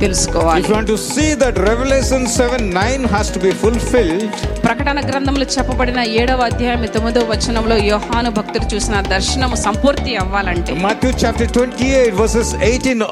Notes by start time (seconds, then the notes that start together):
Already playing: E3 B3 D4 G4 B4
0.01 E1 B3 C#5, kick, closed hi-hat
0.09 kick
0.18 G4, closed hi-hat, percussion blips
0.28 E1 B3 B4, percussion blips
0.41 B4, kick, percussion blips, shaker
0.51 B3, closed hi-hat
0.64 B3, closed hi-hat, percussion blips
0.74 E1 E4, kick, snare
0.87 B3, closed hi-hat
0.97 G4, closed hi-hat
1.10 B3, percussion blips
1.20 D1 B4 D5, kick
1.25 kick
1.28 kick
1.33 B3
1.43 E1 B3, closed hi-hat
1.56 E4, kick, closed hi-hat
1.66 G1 B3, snare
1.79 G4
1.89 G#1 F#3 A#3 D#5, closed hi-hat
2.02 G#4, kick, closed hi-hat, percussion blips
2.13 G#1 A#3 F5, percussion blips
2.25 A#3, percussion blips
2.36 D#4 D#5, kick, closed hi-hat
2.40 D#4
2.46 A#3 G#4 A#5, closed hi-hat, percussion blips
2.59 G#1 F#4, snare
2.72 A#3 C#5, closed hi-hat
2.82 G#2 G#4 B4, kick, closed hi-hat
2.95 A#3
3.05 D#2 A#3 D#5
3.18 D#4, kick, closed hi-hat
3.28 A#3 C#5, closed hi-hat
3.41 F#4, closed hi-hat
3.51 A#3 B4, snare
3.64 G#4, kick, percussion blips, shaker
3.74 G#1 A#3, closed hi-hat
3.87 A#3, closed hi-hat, percussion blips
3.97 G#1 D#4 D#5, percussion blips
4.10 A#3, percussion blips, shaker
4.20 F#4, closed hi-hat
4.33 A#3, closed hi-hat, percussion blips
4.36 closed hi-hat
4.41 G#1 G#4, kick, snare, closed hi-hat
4.47 closed hi-hat
4.50 closed hi-hat
4.53 A#3, closed hi-hat
4.56 closed hi-hat
4.66 A#3, closed hi-hat
4.79 D#4, kick, percussion blips
4.89 B4 C#5
5.02 G#2 A#3, closed hi-hat
5.13 F#4, closed hi-hat
5.25 D#4, kick, closed hi-hat
5.36 D#4, snare
5.48 F#4, closed hi-hat
5.59 G1 F3 F4 D5, closed hi-hat
5.72 B3, kick, closed hi-hat, percussion blips
5.74 percussion blips
5.78 G4, percussion blips
5.82 G1 D#5, percussion blips
5.86 percussion blips
5.90 percussion blips
5.95 B3 G4, percussion blips
6.05 D4 F4 D5, closed hi-hat
6.18 B3, kick, closed hi-hat, percussion blips
6.28 G1 B3, snare
6.41 F4 C5, closed hi-hat
6.45 B4
6.51 G2 B3 B4, kick, closed hi-hat
6.64 G4
6.74 D2 B3 D5
6.87 F4, closed hi-hat
6.97 B3 D#5, kick, closed hi-hat
7.10 B3, closed hi-hat
7.20 F4 D5, snare
7.33 B3, kick, percussion blips, shaker
7.43 G1 G4, closed hi-hat
7.56 B3, closed hi-hat, percussion blips
7.66 G1 F4 F5
7.73 percussion blips
7.79 B3, kick, percussion blips, shaker
7.89 B3, closed hi-hat
8.02 F4, closed hi-hat, percussion blips
8.13 G1 B3, kick, snare
8.26 G4, closed hi-hat
8.36 B3, closed hi-hat
8.49 F4, percussion blips
8.59 F1 B3 G5, kick
8.72 B3, closed hi-hat
8.82 G1 F4, closed hi-hat
8.95 B3, kick, closed hi-hat
9.05 B1 G4, snare
9.18 B3
9.28 D2 F#3 D4 F#5, closed hi-hat
9.41 A3, kick, closed hi-hat, percussion blips
9.48 D2 A3 D#5, closed hi-hat, percussion blips
9.55 C4, closed hi-hat
9.64 D4, percussion blips
9.74 A3 A4 D5, kick, closed hi-hat
9.87 F#4, closed hi-hat
9.97 D2 A3 F#5, snare
10.10 D4
10.20 D1 A3, kick, closed hi-hat
10.31 A3 C5
10.43 A1 D4
10.56 A3, kick, closed hi-hat
10.66 F#4, closed hi-hat
10.79 A3, closed hi-hat
10.89 D4, snare
11.02 A3, kick, percussion blips, shaker
11.12 D2 A3, closed hi-hat
11.25 D4, percussion blips
11.36 D2 A3, percussion blips
11.42 kick
11.49 F#4, closed hi-hat, shaker
11.59 A3, closed hi-hat
11.72 D4, closed hi-hat
11.74 closed hi-hat
11.77 closed hi-hat
11.79 D2 A3, kick, snare, closed hi-hat
11.95 A3, closed hi-hat
12.05 D4, closed hi-hat
12.18 A3, kick, closed hi-hat, percussion blips
12.28 A1 A4 A5
12.41 D2 D4, closed hi-hat
12.51 F#4, closed hi-hat
12.64 A3, kick, closed hi-hat
12.74 A1 D4, closed hi-hat
12.81 closed hi-hat
12.87 C4, closed hi-hat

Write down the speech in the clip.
తెలుసుకోవాలి you want to see that Revelation 7 9 has to be fulfilled, ప్రకటన గ్రంథంలో చెప్పబడిన ఏడవ అధ్యాయం తొమ్మిదో వచనంలో యోహాను భక్తుడు చూసిన దర్శనము సంపూర్తి అవ్వాలంటే Matthew chapter 28 verses 18